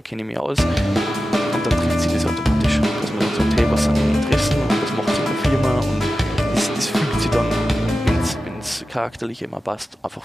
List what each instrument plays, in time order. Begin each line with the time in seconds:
0.58 fretless electric bass E2, grand piano D4, kick, closed hi-hat
0.77 fretless electric bass G2, kick, closed hi-hat
0.96 grand piano E4, snare, closed hi-hat
1.14 closed hi-hat
1.33 grand piano D4, snare, closed hi-hat
1.52 grand piano E4, closed hi-hat
1.71 fretless electric bass E2, grand piano D4, kick, closed hi-hat
1.90 grand piano D4, closed hi-hat
2.08 closed hi-hat
2.27 grand piano E4, closed hi-hat
2.46 fretless electric bass D2, kick, closed hi-hat
2.64 fretless electric bass D2, grand piano D4, kick, closed hi-hat
2.83 snare, closed hi-hat
3.02 closed hi-hat
3.21 snare, closed hi-hat
3.39 fretless electric bass D2, grand piano E4, snare, closed hi-hat
3.58 fretless electric bass D2, grand piano D4, kick, closed hi-hat
3.76 grand piano D4, closed hi-hat
3.95 snare, closed hi-hat
4.14 grand piano C4, closed hi-hat
4.32 fretless electric bass G1, grand piano D4, kick, closed hi-hat
4.51 fretless electric bass A1, kick, closed hi-hat
4.70 grand piano E4, snare, closed hi-hat
4.89 closed hi-hat
5.07 grand piano D4, snare, closed hi-hat
5.26 grand piano E4, closed hi-hat
5.44 fretless electric bass G1, grand piano D4, kick, closed hi-hat
5.63 grand piano D4, closed hi-hat
5.82 closed hi-hat
6.00 grand piano E4, snare, closed hi-hat
6.19 fretless electric bass A1, kick, closed hi-hat
6.38 fretless electric bass A1, grand piano D4, kick, closed hi-hat
6.57 snare, closed hi-hat
6.76 closed hi-hat
6.95 snare, closed hi-hat
7.13 fretless electric bass A1, grand piano E4, closed hi-hat
7.32 fretless electric bass A1, grand piano D4, closed hi-hat
7.51 grand piano D4, snare, closed hi-hat
7.70 kick, snare, closed hi-hat
7.88 grand piano C4, closed hi-hat
8.07 fretless electric bass E2, grand piano E4, kick, floor tom, crash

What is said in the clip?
kenne ich mich aus. Und dann trifft sich das automatisch, dass man dann sagt, hey, was sind deine Interessen und was macht sie in der Firma und das, das fügt sich dann, wenn es charakterlich immer passt, einfach